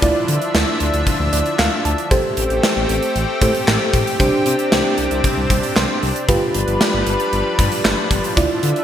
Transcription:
0.00 0.12 D2 loud
0.00 2.09 D3 medium
0.00 2.07 F3 medium
0.00 2.07 D4 medium
0.00 2.07 E4 medium
0.00 2.07 F4 medium
0.00 1.32 D5 medium
0.00 2.09 E5 medium
0.00 kick loud
0.00 closed hi-hat medium
0.28 0.38 D3 loud
0.28 closed hi-hat medium
0.42 closed hi-hat medium
0.55 0.64 D2 loud
0.55 snare loud
0.80 0.90 D2 loud
0.80 closed hi-hat medium
0.94 1.03 D2 loud
0.94 closed hi-hat medium
1.07 kick medium
1.07 closed hi-hat medium
1.20 1.29 D2 medium
1.33 1.42 D2 loud
1.33 1.57 D5 medium
1.33 closed hi-hat medium
1.46 closed hi-hat medium
1.59 1.68 D2 loud
1.59 1.83 F5 medium
1.59 snare loud
1.59 clap medium
1.85 1.94 D2 loud
1.85 2.09 A5 medium
1.85 closed hi-hat medium
1.98 closed hi-hat medium
2.11 2.21 A1 loud
2.11 4.18 A3 medium
2.11 4.18 C4 medium
2.11 3.39 G4 medium
2.11 6.25 G4 medium
2.11 3.39 A4 medium
2.11 3.39 C5 medium
2.11 kick loud
2.11 closed hi-hat medium
2.37 2.47 A1 loud
2.37 closed hi-hat medium
2.50 2.60 A1 loud
2.50 closed hi-hat medium
2.63 snare loud
2.76 2.86 A1 medium
2.89 2.99 A1 medium
2.89 closed hi-hat medium
3.03 closed hi-hat medium
3.15 3.25 A1 loud
3.15 closed hi-hat medium
3.42 3.51 A2 loud
3.42 4.19 G4 medium
3.42 4.20 A4 medium
3.42 4.19 C5 medium
3.42 kick loud
3.42 closed hi-hat medium
3.55 closed hi-hat medium
3.68 3.77 A1 loud
3.68 snare loud
3.68 clap medium
3.94 4.03 A1 loud
3.94 kick medium
3.94 closed hi-hat medium
4.07 closed hi-hat medium
4.20 4.29 C2 loud
4.20 6.26 C3 medium
4.20 6.27 C4 medium
4.20 6.24 D4 medium
4.20 8.83 D4 medium
4.20 6.25 G4 medium
4.20 6.25 C5 medium
4.20 kick loud
4.20 closed hi-hat medium
4.46 4.55 C3 loud
4.46 closed hi-hat medium
4.59 closed hi-hat medium
4.72 4.82 C2 loud
4.72 snare loud
4.98 5.08 C2 loud
4.98 closed hi-hat medium
5.11 5.21 C2 loud
5.11 closed hi-hat medium
5.24 kick medium
5.24 closed hi-hat medium
5.37 5.47 C2 medium
5.50 5.60 C2 loud
5.50 kick loud
5.50 closed hi-hat medium
5.63 closed hi-hat medium
5.76 5.86 C2 medium
5.76 6.25 C6 medium
5.76 snare loud
5.76 clap medium
6.02 6.12 C2 loud
6.02 open hi-hat medium
6.16 closed hi-hat medium
6.29 6.38 G1 loud
6.29 8.83 F3 medium
6.29 8.35 G3 medium
6.29 8.33 F4 medium
6.29 8.33 G4 medium
6.29 8.35 B4 medium
6.29 8.33 B4 medium
6.29 kick loud
6.29 closed hi-hat medium
6.54 6.64 G1 loud
6.54 closed hi-hat medium
6.68 6.77 G1 loud
6.68 closed hi-hat medium
6.81 snare loud
6.94 7.03 G1 loud
7.07 7.16 G1 loud
7.07 closed hi-hat medium
7.20 closed hi-hat medium
7.33 7.42 G1 loud
7.33 closed hi-hat medium
7.59 7.68 G2 loud
7.59 kick loud
7.59 closed hi-hat medium
7.72 closed hi-hat medium
7.85 7.94 G1 medium
7.85 snare loud
7.85 clap medium
8.11 8.20 G1 medium
8.11 kick medium
8.11 closed hi-hat medium
8.24 closed hi-hat medium
8.37 8.47 D2 loud
8.37 8.83 D3 medium
8.37 8.83 E4 medium
8.37 8.83 F4 medium
8.37 8.83 D5 medium
8.37 8.83 E5 medium
8.37 kick loud
8.37 closed hi-hat medium
8.63 8.73 D3 loud
8.63 closed hi-hat medium
8.76 closed hi-hat medium

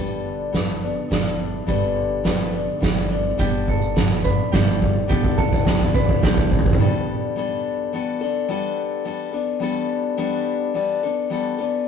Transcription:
0.00 0.96 G1 medium
0.00 1.67 G2 medium
0.00 0.52 G3 medium
0.00 0.53 B3 medium
0.00 0.54 D4 medium
0.00 1.11 G4 medium
0.00 0.55 A4 medium
0.25 1.94 D3 soft
0.52 0.82 G3 medium
0.52 0.82 B3 medium
0.52 2.24 B3 medium
0.52 0.82 D4 medium
0.52 0.80 A4 medium
0.52 kick soft
0.52 snare medium
0.52 closed hi-hat soft
0.81 1.09 B3 soft
0.81 1.39 D4 soft
0.81 1.11 D4 soft
0.81 1.11 A4 soft
1.10 1.61 G1 medium
1.10 1.66 G3 medium
1.10 1.67 B3 medium
1.10 1.68 D4 medium
1.10 1.65 E4 soft
1.10 1.68 A4 medium
1.10 kick medium
1.10 snare medium
1.10 closed hi-hat medium
1.39 2.54 D4 soft
1.66 2.67 G1 medium
1.66 3.35 G2 medium
1.66 2.23 G3 medium
1.66 2.24 B3 medium
1.66 2.25 D4 medium
1.66 2.82 G4 medium
1.66 2.26 A4 medium
1.66 kick medium
1.66 closed hi-hat medium
1.95 5.09 D3 medium
2.24 2.53 G3 medium
2.24 2.54 B3 medium
2.24 3.36 B3 medium
2.24 2.53 D4 medium
2.24 2.51 A4 medium
2.24 kick medium
2.24 snare medium
2.24 closed hi-hat medium
2.52 2.80 B3 soft
2.52 2.81 D4 soft
2.52 3.10 D4 medium
2.52 2.82 A4 soft
2.80 3.32 G1 medium
2.80 3.10 G3 medium
2.80 3.11 B3 medium
2.80 3.09 D4 medium
2.80 3.36 E4 medium
2.80 3.08 A4 medium
2.80 kick medium
2.80 snare medium
2.80 closed hi-hat medium
3.09 3.37 B3 soft
3.09 3.37 D4 soft
3.09 3.36 D4 medium
3.09 3.38 A4 medium
3.38 4.38 G1 medium
3.38 3.94 G3 medium
3.38 3.96 B3 medium
3.38 3.96 D4 medium
3.38 3.67 G4 medium
3.38 3.97 A4 medium
3.38 kick medium
3.38 closed hi-hat medium
3.38 tambourine medium
3.68 4.24 A4 medium
3.68 kick medium
3.81 tambourine medium
3.95 4.24 G3 medium
3.95 4.25 B3 medium
3.95 4.24 D4 medium
3.95 4.22 A4 medium
3.95 kick medium
3.95 snare medium
3.95 closed hi-hat medium
4.10 tambourine soft
4.23 4.52 B3 soft
4.23 4.53 D4 soft
4.23 4.52 A4 medium
4.23 4.52 B4 medium
4.23 kick medium
4.23 tambourine medium
4.52 5.02 G1 loud
4.52 4.81 G3 medium
4.52 4.81 B3 medium
4.52 4.80 D4 medium
4.52 5.08 G4 medium
4.52 4.78 A4 medium
4.52 kick medium
4.52 snare medium
4.52 closed hi-hat medium
4.67 tambourine medium
4.80 5.08 B3 soft
4.80 5.08 D4 medium
4.80 5.09 A4 medium
4.80 kick medium
5.08 6.08 G1 loud
5.08 5.63 G3 medium
5.08 5.64 B3 medium
5.08 5.65 D4 medium
5.08 5.37 G4 medium
5.08 5.66 A4 medium
5.08 kick loud
5.08 tambourine medium
5.24 kick loud
5.37 5.93 A4 medium
5.37 kick loud
5.53 kick loud
5.53 tambourine medium
5.65 5.94 G3 medium
5.65 5.95 B3 medium
5.65 5.94 D4 medium
5.65 5.93 A4 medium
5.65 kick loud
5.65 snare medium
5.81 kick loud
5.81 tambourine soft
5.94 6.22 B3 soft
5.94 6.23 D4 medium
5.94 6.23 A4 medium
5.94 6.22 B4 medium
5.94 kick loud
5.94 tambourine medium
6.09 kick loud
6.22 6.72 G1 loud
6.22 6.78 G3 medium
6.22 6.79 B3 medium
6.22 6.80 D4 medium
6.22 6.78 G4 medium
6.22 6.80 A4 medium
6.22 kick loud
6.22 snare medium
6.37 kick loud
6.37 tambourine medium
6.52 kick loud
6.52 tambourine soft
6.59 kick loud
6.66 kick loud
6.73 kick loud
6.79 7.35 G3 medium
6.79 7.36 B3 medium
6.79 7.38 D4 medium
6.79 7.38 A4 loud
7.36 7.92 G3 medium
7.36 7.92 B3 medium
7.36 7.94 D4 medium
7.36 7.95 A4 medium
7.93 8.21 G3 medium
7.93 8.21 B3 medium
7.93 8.21 D4 medium
7.93 8.20 A4 medium
8.21 8.48 B3 medium
8.21 8.49 D4 medium
8.21 8.49 A4 medium
8.48 9.04 G3 medium
8.48 9.04 B3 medium
8.48 9.06 D4 medium
8.48 9.07 A4 loud
9.05 9.33 G3 medium
9.05 9.33 B3 medium
9.05 9.32 D4 medium
9.05 9.31 A4 medium
9.32 9.60 B3 soft
9.32 9.61 D4 medium
9.32 9.61 A4 medium
9.60 10.16 G3 medium
9.60 10.17 B3 medium
9.60 10.19 D4 medium
9.60 10.19 A4 medium
10.17 10.73 G3 medium
10.17 10.74 B3 loud
10.17 10.75 D4 loud
10.17 10.76 A4 loud
10.74 11.03 G3 medium
10.74 11.03 B3 medium
10.74 11.03 D4 medium
10.74 11.02 A4 medium
11.03 11.30 B3 soft
11.03 11.31 D4 medium
11.03 11.31 A4 medium
11.30 11.59 G3 medium
11.30 11.59 B3 medium
11.30 11.59 D4 medium
11.30 11.57 A4 medium
11.58 11.87 B3 medium
11.58 11.87 D4 medium
11.58 11.87 A4 medium

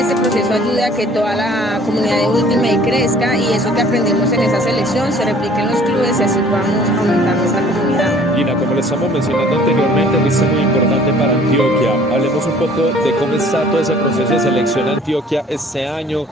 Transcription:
0.00 0.73 G#3 medium
0.00 0.82 G#3 medium
0.00 0.73 A#3 medium
0.00 0.73 D4 medium
0.00 0.29 F4 medium
0.00 0.31 C5 medium
0.00 0.73 C5 medium
0.08 3.08 C4 medium
0.08 closed hi-hat soft
0.17 closed hi-hat medium
0.24 closed hi-hat medium
0.31 0.53 G4 medium
0.31 2.29 C5 medium
0.31 closed hi-hat medium
0.54 0.75 G#4 medium
0.77 4.34 C3 medium
0.77 4.34 G3 medium
0.77 4.34 A#3 medium
0.77 4.34 D4 medium
0.77 4.34 D#4 medium
0.77 2.08 D5 loud
2.11 2.33 C5 medium
2.34 2.56 A#4 medium
2.57 4.33 G4 loud
4.37 7.95 A#2 medium
4.37 7.95 F3 medium
4.37 7.95 G#3 medium
4.37 7.95 C4 medium
4.37 7.95 D4 medium
4.37 7.95 A#4 medium
4.37 7.95 C5 medium
4.37 5.69 C5 loud
5.73 5.94 A#4 medium
5.95 6.17 G#4 medium
6.18 7.04 G4 loud
7.08 7.51 F4 medium
7.54 7.75 G4 medium
7.76 7.97 G#4 medium
7.99 11.56 C3 medium
7.99 11.56 G3 medium
7.99 11.56 A#3 medium
7.99 11.56 D#4 medium
7.99 14.99 D5 medium
7.99 9.30 D5 loud
9.33 9.55 C5 medium
9.56 9.78 A#4 medium
9.79 11.55 G4 loud
11.59 14.99 G#3 medium
11.59 14.99 A#3 medium
11.59 12.91 C5 loud
12.95 13.16 A#4 medium
13.17 13.39 G#4 medium
13.40 14.26 G4 loud
14.30 14.73 F4 medium
14.75 14.97 G4 medium

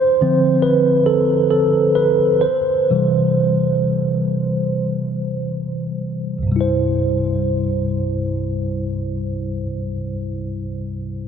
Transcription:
0.00 0.60 C5 medium
0.21 1.48 D3 soft
0.21 1.49 F3 soft
0.21 1.49 C4 soft
0.62 1.08 B4 medium
1.06 1.49 A4 medium
1.51 1.71 A4 medium
1.95 2.16 B4 medium
2.41 5.34 C5 medium
2.90 3.53 C3 soft
2.90 3.54 E3 soft
2.90 3.54 G3 soft
6.38 9.51 C2 soft
6.43 9.55 G2 soft
6.47 9.59 C3 soft
6.52 9.64 G3 soft
6.56 9.68 E4 soft
6.61 9.73 C5 soft

